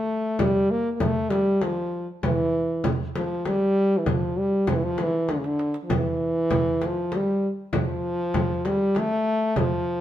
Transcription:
0.00 0.42 A3 medium
0.10 darbuka ka soft
0.39 0.72 G3 medium
0.39 frame drum medium
0.39 darbuka dum medium
0.71 0.93 A#3 medium
0.71 darbuka ka soft
0.93 1.02 A#3 medium
1.00 1.31 A3 medium
1.00 frame drum medium
1.00 darbuka dum medium
1.30 1.63 G3 medium
1.30 darbuka tek medium
1.30 frame drum medium
1.61 2.08 F3 medium
1.61 darbuka tek medium
1.61 frame drum medium
1.94 darbuka ka soft
2.23 2.85 E3 medium
2.23 frame drum medium
2.23 darbuka dum medium
2.55 darbuka ka soft
2.84 frame drum medium
2.84 darbuka dum medium
3.16 3.49 F3 medium
3.16 darbuka tek medium
3.16 frame drum medium
3.45 3.99 G3 medium
3.45 darbuka tek medium
3.45 frame drum medium
3.77 darbuka ka soft
3.98 4.10 E3 medium
4.06 4.40 F3 medium
4.06 frame drum medium
4.06 darbuka dum medium
4.38 4.70 G3 medium
4.38 darbuka ka soft
4.67 4.76 F3 medium
4.67 frame drum medium
4.67 darbuka dum medium
4.75 4.85 E3 medium
4.84 5.04 F3 medium
4.98 darbuka tek medium
4.98 frame drum medium
5.03 5.32 E3 medium
5.29 5.39 D3 medium
5.29 darbuka tek medium
5.29 frame drum medium
5.38 5.48 C#3 medium
5.44 5.77 D3 medium
5.44 darbuka ka medium
5.59 darbuka tek medium
5.74 darbuka ka medium
5.83 5.95 F3 medium
5.90 darbuka dum medium
5.90 frame drum medium
5.94 6.88 E3 medium
6.21 darbuka ka soft
6.51 frame drum medium
6.51 darbuka dum medium
6.82 darbuka tek medium
6.82 frame drum medium
6.86 7.17 F3 medium
7.12 darbuka tek medium
7.12 frame drum medium
7.16 7.48 G3 medium
7.43 darbuka ka soft
7.73 8.67 F3 medium
7.73 frame drum medium
7.73 darbuka dum medium
8.04 darbuka ka soft
8.34 frame drum medium
8.34 darbuka dum medium
8.65 9.00 G3 medium
8.65 darbuka tek medium
8.65 frame drum medium
8.95 9.59 A3 loud
8.95 darbuka tek medium
8.95 frame drum medium
9.26 darbuka ka soft
9.56 10.00 F3 medium
9.56 darbuka dum medium
9.56 frame drum medium
9.87 darbuka ka soft

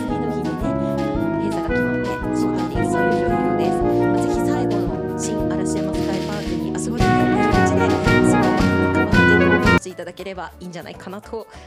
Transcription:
0.00 0.10 D#4 soft
0.08 0.53 D#2 soft
0.08 0.62 B3 soft
0.08 0.42 G#4 medium
0.08 concert bass drum soft
0.26 0.33 G#3 soft
0.26 0.33 B3 soft
0.26 0.33 D#4 soft
0.43 0.50 G#3 soft
0.43 0.51 B3 soft
0.43 0.51 D#4 soft
0.43 0.61 F#4 soft
0.43 snare soft
0.61 1.06 C#2 soft
0.61 1.12 C#4 soft
0.61 0.95 E4 medium
0.61 concert bass drum medium
0.79 0.86 G#3 soft
0.79 0.86 E4 soft
0.97 1.04 G#3 soft
0.97 1.04 E4 soft
0.97 1.14 G#4 medium
0.97 snare soft
1.14 1.59 G#1 soft
1.14 1.65 E4 soft
1.14 1.51 A#4 medium
1.14 concert bass drum soft
1.32 1.39 G#3 soft
1.32 1.39 E4 soft
1.50 1.57 G#3 soft
1.50 1.57 E4 soft
1.50 1.69 G#4 medium
1.50 snare soft
1.68 2.13 B1 soft
1.68 2.18 B3 soft
1.68 2.02 B4 medium
1.68 concert bass drum medium
1.86 1.93 G#3 soft
1.86 1.93 B3 soft
1.86 1.93 D#4 soft
2.03 2.10 G#3 soft
2.03 2.10 B3 soft
2.03 2.10 D#4 soft
2.03 2.21 B4 medium
2.03 snare soft
2.21 2.65 B1 medium
2.21 2.72 D#4 medium
2.21 2.57 G#4 medium
2.21 concert bass drum soft
2.40 2.46 G#3 soft
2.40 2.46 B3 soft
2.40 2.46 D#4 soft
2.56 2.63 G#3 soft
2.56 2.63 B3 soft
2.56 2.63 D#4 soft
2.56 2.66 G#4 medium
2.56 snare soft
2.74 3.21 G#1 medium
2.74 3.24 F3 soft
2.74 3.24 B3 soft
2.74 3.24 F4 soft
2.74 4.84 F4 medium
2.74 2.83 A#4 medium
2.74 concert bass drum medium
2.93 3.26 B4 medium
3.10 snare soft
3.28 3.75 G#1 medium
3.28 3.78 F3 soft
3.28 3.78 B3 soft
3.28 3.53 F4 soft
3.28 3.61 G#4 medium
3.28 concert bass drum soft
3.56 3.67 D#4 soft
3.63 3.81 F#4 medium
3.63 snare soft
3.81 4.20 A#1 medium
3.81 4.31 F3 soft
3.81 4.31 A#3 soft
3.81 4.31 D4 soft
3.81 3.90 G#4 medium
3.81 concert bass drum medium
4.00 4.16 A#4 medium
4.16 4.26 F4 soft
4.16 snare soft
4.28 4.35 G#4 medium
4.34 4.81 A#1 soft
4.34 4.84 F3 soft
4.34 4.84 A#3 soft
4.34 4.84 D4 soft
4.34 4.43 A#4 medium
4.34 concert bass drum soft
4.54 4.61 F#4 medium
4.70 4.79 F4 soft
4.70 snare soft
4.87 5.35 D#2 soft
4.87 6.79 F#3 soft
4.87 6.79 A#3 soft
4.87 6.44 D#4 medium
4.87 6.83 D#4 soft
4.87 5.34 F#4 soft
4.87 concert bass drum medium
5.22 snare soft
5.40 5.88 D#2 soft
5.40 5.50 F4 soft
5.40 concert bass drum soft
5.59 5.92 F#4 soft
5.75 snare soft
5.93 6.40 D#2 soft
5.93 6.27 F4 soft
5.93 concert bass drum medium
5.93 snare soft
6.29 6.37 D#4 soft
6.46 6.94 D#2 soft
6.46 6.56 F4 soft
6.46 concert bass drum soft
6.46 snare soft
6.66 6.98 F#4 soft
7.00 7.44 B1 medium
7.00 9.09 D#3 medium
7.00 9.09 F#3 medium
7.00 7.33 F#4 medium
7.00 concert bass drum medium
7.00 snare medium
7.00 crash soft
7.18 7.25 F#3 medium
7.18 7.25 B3 medium
7.18 7.25 D#4 medium
7.35 7.42 F#3 medium
7.35 7.42 B3 medium
7.35 7.42 D#4 medium
7.35 7.53 G#4 medium
7.53 7.98 F#2 medium
7.53 7.65 F#4 medium
7.53 concert bass drum medium
7.53 snare medium
7.70 7.77 F#3 medium
7.70 7.77 B3 medium
7.70 7.77 D#4 medium
7.79 7.83 A#4 medium
7.87 7.95 F#3 medium
7.87 7.95 B3 medium
7.87 7.95 D#4 medium
7.87 7.95 G#4 medium
7.87 snare medium
8.06 8.50 B1 medium
8.06 8.18 A#4 loud
8.06 concert bass drum medium
8.06 snare medium
8.25 8.31 F#3 medium
8.25 8.31 B3 medium
8.25 8.31 D#4 medium
8.32 8.41 G#4 medium
8.42 8.49 F#3 medium
8.42 8.49 B3 medium
8.42 8.49 D#4 medium
8.42 8.60 F#4 medium
8.42 snare medium
8.59 9.04 F#2 medium
8.59 8.93 A#4 medium
8.59 concert bass drum medium
8.59 snare medium
8.78 8.84 F#3 medium
8.78 8.84 B3 medium
8.78 8.84 D#4 medium
8.94 9.01 F#3 medium
8.94 9.01 B3 medium
8.94 9.01 D#4 medium
8.94 9.03 A#4 medium
9.11 9.57 F2 medium
9.11 9.78 G#3 medium
9.11 9.78 B3 medium
9.11 9.38 B4 medium
9.11 concert bass drum medium
9.11 snare medium
9.30 9.37 G#3 medium
9.30 9.37 B3 medium
9.30 9.37 G#4 medium
9.40 9.43 C#5 medium
9.48 9.55 G#3 medium
9.48 9.55 B3 medium
9.48 9.55 G#4 medium
9.48 9.57 B4 medium
9.65 9.78 F2 medium
9.65 9.77 A#4 loud
9.65 concert bass drum medium
9.65 snare medium

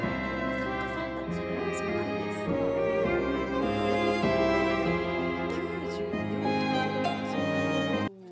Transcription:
0.03 1.24 C2 soft
0.03 0.65 C4 medium
0.03 0.58 E4 soft
0.03 1.05 C5 soft
0.03 1.07 E5 soft
0.34 0.84 C4 soft
0.65 0.94 G4 medium
0.65 1.15 G4 soft
0.96 1.27 E4 soft
0.96 1.04 E4 soft
1.27 1.86 F2 soft
1.27 1.60 C4 medium
1.27 1.84 G#4 soft
1.27 2.48 D#5 soft
1.58 1.85 F4 soft
1.58 1.90 G4 medium
1.58 1.85 G#4 soft
1.87 2.45 G#2 soft
1.87 2.05 F4 medium
1.87 2.48 G#4 soft
1.87 2.43 G#4 soft
2.04 2.17 C#4 medium
2.17 2.44 D#4 soft
2.17 2.49 D#4 medium
2.17 2.44 G#4 soft
2.46 3.03 A#1 soft
2.46 2.79 C#4 medium
2.46 3.07 A#4 soft
2.46 3.06 C#5 soft
2.46 3.06 C#5 medium
2.76 3.02 G4 soft
2.76 3.05 G4 medium
3.04 3.61 C2 medium
3.04 3.20 F4 medium
3.04 3.63 G4 soft
3.04 3.62 C5 medium
3.21 3.36 C#4 medium
3.34 3.49 E4 medium
3.34 3.60 G4 soft
3.34 3.60 C5 soft
3.50 3.64 C#4 medium
3.62 4.21 G#2 medium
3.62 3.94 C4 medium
3.62 4.24 G#4 medium
3.62 4.19 C5 medium
3.62 4.24 F5 medium
3.93 4.20 F4 soft
3.93 4.22 F4 medium
3.93 4.20 C5 medium
4.22 4.83 C2 medium
4.22 4.72 E4 medium
4.22 4.86 G4 medium
4.22 4.84 C5 medium
4.22 4.86 E5 medium
4.54 4.82 G4 soft
4.54 4.83 C5 medium
4.71 4.85 G4 medium
4.85 6.09 F2 medium
4.85 5.79 F4 medium
4.85 5.92 G#4 medium
4.85 5.43 G#4 medium
4.85 5.90 C5 medium
5.18 5.69 C4 soft
5.49 5.57 A#4 medium
5.49 6.01 C5 soft
5.81 6.12 G#4 soft
5.81 6.13 G#4 soft
6.13 6.43 G#2 medium
6.13 7.30 D#3 medium
6.13 7.35 C4 medium
6.13 7.36 G#4 medium
6.13 6.21 D#5 medium
6.43 6.71 C4 soft
6.43 6.71 G#4 soft
6.43 6.72 C5 soft
6.43 6.73 G#5 medium
6.74 7.01 C4 soft
6.74 7.01 G#4 soft
6.74 7.01 C5 soft
6.74 6.82 G5 medium
7.04 7.31 C4 soft
7.04 7.31 G#4 soft
7.04 7.31 C5 soft
7.04 7.12 F5 medium
7.34 7.63 G2 medium
7.34 7.96 D#3 medium
7.34 7.95 C#4 medium
7.34 7.95 A#4 medium
7.34 8.08 D#5 medium
7.64 7.90 D#4 soft
7.64 7.91 A#4 soft
7.64 7.91 C#5 soft
7.93 8.08 G#2 medium
7.93 8.08 G#3 medium
7.93 8.08 C4 medium
7.93 8.08 C5 medium

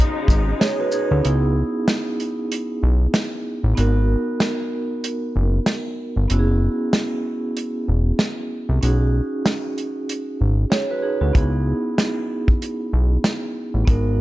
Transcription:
0.00 1.22 C#3 medium
0.00 1.22 G#3 medium
0.00 1.20 B3 medium
0.00 0.57 C#4 medium
0.00 0.58 D#4 medium
0.00 1.22 D#4 medium
0.00 0.58 F#4 medium
0.00 0.59 G#4 medium
0.28 0.54 G#1 medium
0.28 kick medium
0.28 closed hi-hat medium
0.28 shaker medium
0.60 0.77 G#4 medium
0.60 0.77 C#5 medium
0.60 snare loud
0.60 closed hi-hat medium
0.80 0.93 F#4 medium
0.80 0.93 B4 medium
0.92 1.09 D#4 medium
0.92 1.09 G#4 medium
0.92 shaker medium
1.11 1.22 D2 medium
1.11 1.41 C#4 medium
1.11 1.41 F#4 medium
1.22 1.63 C#2 loud
1.22 3.72 B3 medium
1.22 3.73 D#4 medium
1.22 3.74 E4 medium
1.22 closed hi-hat medium
1.27 3.74 G#4 medium
1.88 snare loud
1.88 closed hi-hat medium
2.20 closed hi-hat medium
2.52 closed hi-hat medium
2.83 3.07 B1 medium
3.14 snare loud
3.14 closed hi-hat medium
3.63 3.74 A1 medium
3.75 4.16 G#1 loud
3.75 6.25 B3 medium
3.75 6.25 D#4 medium
3.75 6.26 F#4 medium
3.75 closed hi-hat medium
3.79 6.27 A#4 medium
4.40 snare loud
4.40 closed hi-hat medium
5.04 closed hi-hat medium
5.36 5.60 F#1 loud
5.66 snare loud
5.66 closed hi-hat medium
6.16 6.27 G1 medium
6.28 6.69 F#1 loud
6.28 8.78 B3 medium
6.28 8.78 C#4 medium
6.28 8.79 E4 medium
6.28 closed hi-hat medium
6.33 6.38 F#4 medium
6.39 8.83 G#4 medium
6.93 snare loud
6.93 closed hi-hat medium
7.57 closed hi-hat medium
7.88 8.13 E1 loud
8.19 snare loud
8.19 closed hi-hat medium
8.69 8.80 C2 medium
8.81 9.21 B1 loud
8.81 10.67 C#4 medium
8.81 10.68 D#4 medium
8.81 10.69 F#4 medium
8.81 closed hi-hat medium
8.86 10.70 G#4 medium
9.46 snare loud
9.46 closed hi-hat medium
9.78 closed hi-hat medium
10.09 closed hi-hat medium
10.41 10.65 G#1 medium
10.70 10.88 G#4 medium
10.70 10.88 C#5 medium
10.70 snare loud
10.70 closed hi-hat medium
10.91 11.04 F#4 medium
10.91 11.03 B4 medium
11.02 11.20 D#4 medium
11.02 11.19 G#4 medium
11.21 11.32 D2 medium
11.21 11.51 C#4 medium
11.21 11.51 F#4 medium
11.33 11.73 C#2 loud
11.33 13.83 B3 medium
11.33 13.83 D#4 medium
11.33 13.84 E4 medium
11.33 kick loud
11.33 closed hi-hat medium
11.37 13.85 G#4 medium
11.98 snare loud
11.98 closed hi-hat medium
12.48 kick loud
12.62 closed hi-hat medium
12.93 13.18 B1 medium
13.24 snare loud
13.24 closed hi-hat medium
13.74 13.85 A1 medium
13.85 14.20 G#1 loud
13.85 14.20 B3 medium
13.85 14.20 D#4 medium
13.85 14.20 F#4 medium
13.85 kick loud
13.85 closed hi-hat medium
13.90 14.20 A#4 medium

